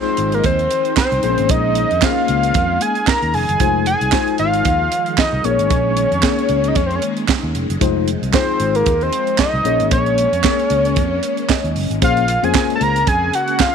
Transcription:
Already playing: D#3 F3 G#3 D#4 F4 G#4 C5
0.17 G#1, closed hi-hat
0.32 A#4, closed hi-hat
0.44 D#2 C5, kick, closed hi-hat
0.59 closed hi-hat
0.71 closed hi-hat
0.85 closed hi-hat
0.97 C5, kick, snare, clap
1.12 C2, closed hi-hat
1.23 A#1 A#3 C4 C#4 G#4 C5, closed hi-hat
1.30 C#4
1.38 G#1, closed hi-hat
1.49 A#1 D#5, kick, closed hi-hat
1.75 closed hi-hat
1.91 F2, closed hi-hat
2.02 A#3 C#4 G#4 C5 F5, kick, snare, clap
2.28 C#2, closed hi-hat
2.43 closed hi-hat
2.54 F2, kick, closed hi-hat
2.81 G#5, closed hi-hat
2.95 closed hi-hat
3.07 A#5, kick, snare, clap
3.22 D#2, closed hi-hat
3.34 F1 G#5, open hi-hat
3.49 F#1, closed hi-hat
3.60 F1 F3 G#3 D#4 F4 C5, kick, closed hi-hat
3.86 G#5, closed hi-hat
4.01 C2, closed hi-hat
4.12 G#3 D#4 F4 C5, kick, snare, clap
4.28 closed hi-hat
4.38 G#1 F5, closed hi-hat
4.54 closed hi-hat
4.65 D#2, kick, closed hi-hat
4.92 closed hi-hat
5.06 closed hi-hat
5.18 D#5, kick, snare, clap
5.33 C2
5.44 A#1 A#3 C#4 G#4 A#4 C#5, closed hi-hat
5.51 C#5
5.59 G#1, closed hi-hat
5.70 A#1, kick, closed hi-hat
5.97 closed hi-hat
6.12 F2, closed hi-hat
6.23 A#3 C4 G#4 C#5, kick, snare, clap
6.30 C#4
6.39 closed hi-hat
6.49 C#2, closed hi-hat
6.64 D#5, closed hi-hat
6.75 F2 C#5, kick, closed hi-hat
6.86 C5
6.91 closed hi-hat
6.95 C#5
7.02 closed hi-hat
7.17 closed hi-hat
7.29 kick, snare, clap
7.43 D#2
7.55 F1, closed hi-hat
7.70 F#1, closed hi-hat
7.81 F1 F3 G#3 D#4 F4 C5, kick, closed hi-hat
8.08 closed hi-hat
8.22 C2, closed hi-hat
8.33 G#3 D#4 F4 G#4 C5, kick, snare, clap
8.60 G#1, closed hi-hat
8.75 A#4, closed hi-hat
8.86 D#2, kick, closed hi-hat
9.01 C5, closed hi-hat
9.13 closed hi-hat
9.27 closed hi-hat
9.38 D#5, kick, snare, clap
9.54 C2
9.65 A#1 A#3 C#4 G#4 C#5, closed hi-hat
9.80 G#1, closed hi-hat
9.91 A#1 C#5, kick, closed hi-hat
10.06 closed hi-hat
10.18 closed hi-hat
10.32 F2, closed hi-hat
10.44 A#3 C#4 G#4 C#5, kick, snare, clap
10.59 closed hi-hat
10.70 C#2, closed hi-hat
10.85 closed hi-hat
10.96 F2, kick, closed hi-hat
11.23 closed hi-hat
11.37 closed hi-hat
11.49 D#5, kick, snare, clap
11.64 D#2, closed hi-hat
11.75 F#1, open hi-hat
11.90 G#1, closed hi-hat
12.02 A#1 C#3 G#3 A#3 C#4 F4 G#4 C5 F5, kick, closed hi-hat
12.17 closed hi-hat
12.28 closed hi-hat
12.43 F2 A#3 C#4 F4 G#4 C5 G#5, closed hi-hat
12.55 kick, snare, clap
12.70 closed hi-hat
12.75 A5
12.81 C#2 A#5, closed hi-hat
12.96 closed hi-hat
13.07 F2 G#5, kick, closed hi-hat
13.33 F#5, closed hi-hat
13.48 closed hi-hat
13.60 F5, kick, snare, clap

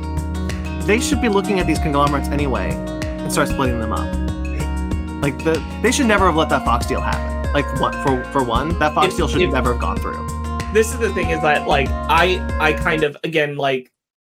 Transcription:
Already playing: D#2 C#3 F#3 C#4 D#4 F#4 A#4 C#5
0.03 A#4, cabasa
0.17 cajon bass, cabasa
0.34 F#4, cajon slap, cabasa
0.49 finger snap, kick, cabasa
0.65 D#4, cajon slap, cabasa, claves
0.80 cajon slap, cabasa
0.97 C#4, cabasa
1.12 D#2 C#4 F#5, kick, cajon slap, cabasa
1.29 cabasa
1.44 D#4 E5, cabasa
1.57 C#2 F5, cajon slap, cabasa, claves
1.76 F#4, kick, cabasa
1.93 cabasa
2.07 A#4, finger snap, cajon bass, cabasa
2.24 cabasa
2.32 F5
2.39 C#5 D#5, kick, cabasa
2.55 A#4, cabasa, claves
2.70 A#1, cajon bass, cabasa
2.87 F#4, cabasa
3.02 finger snap, kick, cabasa
3.18 D#4, cabasa
3.33 C#5, cajon slap, cabasa
3.50 D#2 C#4, cajon bass, cabasa, claves
3.65 D#2 C#4, kick, cajon slap, cabasa
3.82 cabasa
3.96 D#4, cabasa
4.13 C#2, cajon slap, cabasa
4.28 F#4, kick, cabasa
4.45 cabasa, claves
4.59 A#4, cajon bass, cabasa
4.77 cabasa
4.91 D#2 C#5, kick, cabasa
5.07 A#4, cabasa
5.22 cajon bass, cabasa
5.39 A#4, cajon slap, cabasa, claves
5.54 C#4, finger snap, kick, cabasa
5.70 C#4, cajon slap, cabasa
5.86 A#4, cajon slap, cabasa
6.03 C#4, cabasa
6.18 D#2 A#3 C4 F#5, kick, cajon slap, cabasa
6.35 cabasa
6.49 C#4 F5 F#5, cabasa
6.66 C#2, cajon slap, cabasa
6.81 F4 D#5 F5, kick, cabasa
6.98 cabasa, claves
7.13 A#4, finger snap, cajon bass, cabasa
7.30 cabasa
7.44 C5 C#5, kick, cabasa
7.51 C5
7.59 A#4 C#5, cabasa
7.76 A#1 C5, cajon bass, cabasa
7.92 F4, cabasa, claves
8.07 finger snap, kick, cabasa
8.24 C#4, cabasa
8.39 C5, cajon slap, cabasa
8.44 A#4
8.55 D#2 C4, cajon bass, cabasa
8.70 D#2 C4 G#4, kick, cajon slap, cabasa
8.87 cabasa, claves
9.02 C#4 A#4, cabasa
9.18 C#2, cajon slap, cabasa
9.33 F4, kick, cabasa
9.51 cabasa
9.65 A#4, cajon bass, cabasa
9.82 cabasa, claves
9.96 D#2 C5, kick, cabasa
10.13 A#4, cabasa
10.28 cajon bass, cabasa
10.44 F4, cajon slap, cabasa
10.60 finger snap, kick, cabasa
10.75 C#4, cajon slap, cabasa, claves
10.92 cajon slap, cabasa
11.08 C4, cabasa
11.23 D#2 C4 F#5, kick, cajon slap, cabasa
11.40 cabasa
11.54 C#4 F5, cabasa
11.71 C#2, cajon slap, cabasa, claves
11.86 F4 D#5, kick, cabasa
12.03 cabasa
12.17 A#4 C#5, finger snap, cajon bass, cabasa
12.35 cabasa
12.49 C5, kick, cabasa
12.66 A#4, cabasa, claves
12.81 A#1, cajon bass, cabasa
12.98 F4, cabasa

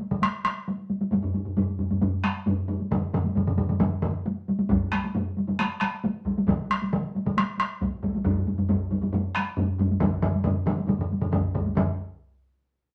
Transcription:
0.11 taiko mid, taiko high
0.22 taiko rim, taiko high
0.45 taiko rim, taiko high
0.68 taiko high
0.90 taiko high
1.01 taiko high
1.11 taiko low-mid, taiko high
1.23 taiko low-mid
1.34 taiko low-mid, taiko high
1.45 taiko low-mid
1.57 taiko low-mid, taiko high
1.79 taiko low-mid, taiko high
1.91 taiko low-mid, taiko high
2.02 taiko low-mid, taiko high
2.24 taiko rim, taiko high
2.46 taiko low-mid, taiko high
2.68 taiko low-mid, taiko high
2.80 taiko high
2.91 taiko low-mid, taiko mid, taiko high
3.14 taiko low-mid, taiko mid, taiko high
3.24 taiko high
3.35 taiko low-mid, taiko mid, taiko high
3.47 taiko low-mid, taiko mid
3.57 taiko low-mid, taiko mid, taiko high
3.69 taiko low-mid, taiko mid, taiko high
3.80 taiko low-mid, taiko mid, taiko high
4.02 taiko low-mid, taiko mid, taiko high
4.26 taiko high
4.48 taiko high
4.59 taiko high
4.69 taiko, taiko low-mid, taiko high
4.92 taiko rim, taiko high
5.04 taiko high
5.15 taiko low-mid, taiko high
5.37 taiko high
5.47 taiko low-mid, taiko high
5.59 taiko rim, taiko high
5.81 taiko rim, taiko high
6.04 taiko high
6.25 taiko, taiko high
6.38 taiko high
6.48 taiko, taiko mid, taiko high
6.70 taiko rim, taiko high
6.82 taiko high
6.93 taiko mid, taiko high
7.15 taiko high
7.26 taiko mid, taiko high
7.37 taiko rim, taiko high
7.59 taiko rim, taiko high
7.81 taiko, taiko high
8.03 taiko, taiko high
8.15 taiko high
8.25 taiko, taiko low-mid, taiko high
8.37 taiko low-mid
8.47 taiko low-mid, taiko high
8.58 taiko low-mid, taiko high
8.69 taiko, taiko low-mid, taiko high
8.91 taiko low-mid, taiko high
9.02 taiko low-mid, taiko high
9.13 taiko low-mid, taiko high
9.35 taiko rim, taiko high
9.57 taiko low-mid, taiko high
9.78 taiko, taiko low-mid, taiko high
9.91 taiko high
10.00 taiko, taiko low-mid, taiko mid, taiko high
10.22 taiko low-mid, taiko mid, taiko high
10.34 taiko high
10.44 taiko low-mid, taiko mid, taiko high
10.66 taiko low-mid, taiko mid, taiko high
10.78 taiko high
10.87 taiko low-mid, taiko mid, taiko high
10.98 taiko low-mid, taiko mid
11.12 taiko high
11.21 taiko low-mid, taiko mid, taiko high
11.32 taiko, taiko low-mid, taiko mid, taiko high
11.54 taiko, taiko low-mid, taiko mid, taiko high
11.66 taiko high
11.75 taiko, taiko low-mid, taiko mid, taiko high

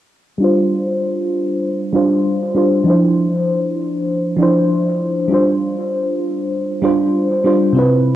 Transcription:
0.38 G3 D4
0.42 F4 C5
1.93 G3 D4 F4 C5
2.54 G3 D4 F4 C5
2.84 F3 D4 E4
2.90 C5
4.36 F3 D4
4.41 E4 C5
5.28 G3 D4 F4
5.34 C5
6.82 G3 D4 F4 C5
7.44 G3 D4 F4 C5
7.73 C3 C4
7.77 E4 B4

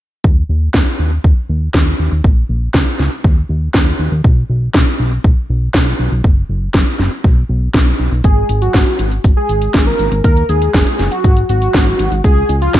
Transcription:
0.24 D#2, kick
0.49 D#2
0.74 D#2, kick, snare
0.99 D#2
1.24 D#2, kick
1.49 D#2
1.74 D#2, kick, snare
1.99 D#2
2.12 D#2
2.24 A#1, kick
2.49 A#1
2.74 C#2, kick, snare
2.99 C#2, snare
3.24 D#2, kick
3.49 D#2
3.74 D#2, kick, snare
3.99 D#2
4.12 D#2
4.24 B1, kick
4.50 B1
4.74 B1, kick, snare
5.00 B1
5.24 B1, kick
5.50 B1
5.74 B1, kick, snare
6.00 B1
6.12 B1
6.24 F#1, kick
6.49 F#1
6.74 F#1, kick, snare
6.99 F#1, snare
7.24 B1, kick
7.49 B1
7.74 B1, kick, snare
8.00 B1
8.12 B1
8.24 G#1 G#4, kick, closed hi-hat
8.49 G#1, closed hi-hat
8.62 F#4, closed hi-hat
8.74 G#1, kick, snare, closed hi-hat
8.87 closed hi-hat
8.99 G#1, closed hi-hat
9.12 closed hi-hat
9.24 G#1, kick, closed hi-hat
9.37 G#4
9.49 G#1, closed hi-hat
9.62 closed hi-hat
9.74 G#1, kick, snare, closed hi-hat
9.87 A#4
9.99 G#1, closed hi-hat
10.12 G#1, closed hi-hat
10.24 D#2 A#4, kick, closed hi-hat
10.37 closed hi-hat
10.49 D#2 G#4, closed hi-hat
10.62 closed hi-hat
10.74 F#1 G#4, kick, snare, closed hi-hat
10.87 closed hi-hat
10.99 F#1, snare, closed hi-hat
11.12 F#4, closed hi-hat
11.24 G#1, kick, closed hi-hat
11.37 closed hi-hat
11.49 G#1 F#4, closed hi-hat
11.62 closed hi-hat
11.74 G#1, kick, snare, closed hi-hat
11.99 G#1, closed hi-hat
12.12 G#1, closed hi-hat
12.24 C#2 G#4, kick, closed hi-hat
12.49 C#2, closed hi-hat
12.62 F4, closed hi-hat
12.74 C#2, kick, snare, closed hi-hat

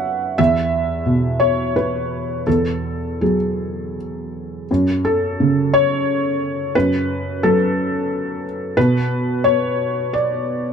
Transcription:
Already playing: F#2 F#3 B4 C#5 E5 F#5
0.38 E2 E5
1.06 B2
1.40 C#5
1.76 B4
2.47 E2 A4
3.21 F#3 G#4
4.71 F#2
5.05 A4
5.40 C#3
5.74 C#5
6.75 F#2 B4
7.43 F#3 A4
8.77 B2 B4
9.44 B3 C#5
10.13 D5

